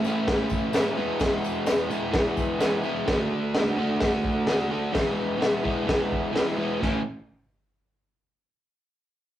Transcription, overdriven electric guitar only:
0.04 A2 E3 A3 C#4 E4
0.28 A2 E3 A3 C#4 E4
0.74 A2 E3 A3 C#4 E4
0.96 E3 G#3 B3 E4
1.20 E3 G#3 B3 E4
1.66 E3 G#3 B3 E4
1.89 E3 G#3 B3 E4
2.12 E3 G#3 B3 E4
2.59 E3 G#3 B3 E4
2.83 E3 G#3 B3 E4
3.07 D3 A3 D4 F#4
3.55 D3 A3 D4 F#4
3.78 D3 A3 D4 F#4
4.00 D3 A3 D4 F#4
4.48 D3 A3 D4 F#4
4.70 D3 A3 D4 F#4
4.93 E3 G#3 B3 E4
5.38 E3 G#3 B3 E4
5.63 E3 G#3 B3 E4
5.86 E3 G#3 B3 E4
6.33 E3 G#3 B3 E4
6.57 E3 G#3 B3 E4
6.81 A2 E3 A3 C#4 E4

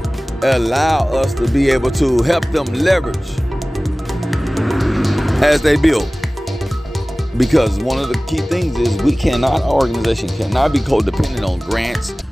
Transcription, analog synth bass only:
0.28 A1
0.76 G2
0.90 G2
1.13 G1
1.24 G2
1.37 G1
1.61 G1
1.71 F1
1.85 G1
2.19 A1
2.66 G2
2.80 G2
3.04 G1
3.14 G2
3.28 G1
3.51 G1
3.62 F1
3.75 G1
4.09 A1
4.57 G2
4.71 G2
4.94 G1
5.05 G2
5.18 G1
5.42 G1
5.52 F1
5.66 G1
6.00 A1
6.47 G2
6.61 G2
6.85 G1
6.95 G2
7.09 G1
7.32 G1
7.43 F1
7.56 G1
7.90 A1
8.38 G2
8.52 G2
8.75 G1
8.86 G2
8.99 G1
9.23 G1
9.33 F1
9.47 G1
9.81 A1
10.28 G2
10.42 G2
10.66 G1
10.76 G2
10.90 G1
11.13 G1
11.24 F1
11.37 G1
11.71 A#1
11.95 G1
12.19 G1

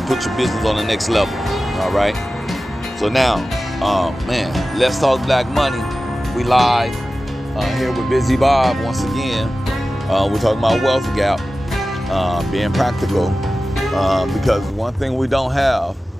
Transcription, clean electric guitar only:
Already playing: C#3 F4 G#4
0.09 F3 A#3 F4 G#4
0.43 A#3 F4 G#4
0.77 F3 A#3 F4 G#4
1.11 A#3 F4 G#4
1.46 C#3 F3 A#3 F4 G#4
1.81 A#3 F4 G#4
2.14 F3 A#3 F4 G#4
2.48 A#3 F4 G#4
2.83 F3 A#3 F4 G#4
3.16 A#3 F4 G#4
3.50 C3 G3 C4 E4 G4
5.56 C#3 G#3 C#4 F4
7.61 C3 E3 G3 C4 E4
9.66 C#3 G#3 C#4 F4
11.71 C3 E3 G3 C4 E4
13.76 C#3 G#3 C#4 F4

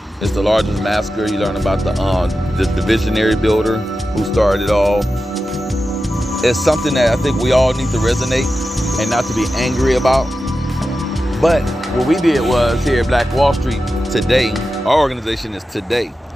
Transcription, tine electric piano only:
0.21 G3 D4 E4
0.26 F#4 B4
1.41 G3 D4 E4
1.46 F#4 B4
2.61 G3 D4 E4 F#4 B4
2.94 G3 D4 E4
2.99 F#4 B4
4.13 G3 D4 E4
4.19 F#4 B4
5.34 G3 D4 E4 F#4 B4
5.66 G3 C4 D4
5.71 E4 B4
6.86 G3 C4 D4
6.92 E4 B4
8.07 G3 C4 D4 E4 B4
8.39 G3 C4 D4
8.44 E4 B4
9.59 G3 C4 D4
9.64 E4 B4
10.80 G3 C4 D4 E4 B4
11.13 G3 D4 E4
11.18 F#4 B4
12.32 G3 D4 E4
12.37 F#4 B4
13.53 G3 D4 E4 F#4 B4
13.84 G3 D4 E4
13.90 F#4 B4

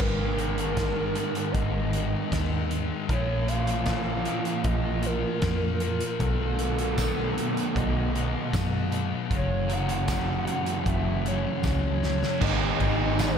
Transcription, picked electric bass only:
0.00 G#1
1.54 G#1
2.32 D#2
3.09 A#1
4.65 A#1
5.42 F2
6.20 B1
7.76 B1
8.53 F#2
9.31 F#1
10.86 F#1
11.63 C#2
12.42 G#1
12.80 G#1

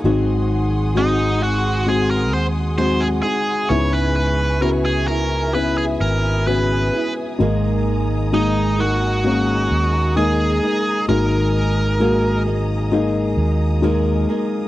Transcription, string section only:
Already playing: G#4
0.05 F#5 C6 D#6
3.70 E5 G#5 C#6
5.55 D#6
7.41 D#5 A#5

